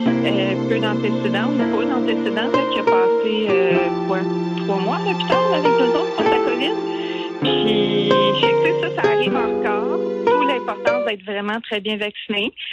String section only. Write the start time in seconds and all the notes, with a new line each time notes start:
Already playing: A#3 A4 C5
0.04 D4 E4
1.88 A#4
3.74 F3 E4 G4 A5
7.40 D4 C5
9.28 F4 B4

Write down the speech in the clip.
euh, peu d'antécédents ou pas d'antécédents, là, qui a passé euh, quoi trois mois à l'hôpital avec nous autres pour sa COVID. Puis, fait que, ça, ça arrive encore, d'où l'importance d'être vraiment très bien vacciné.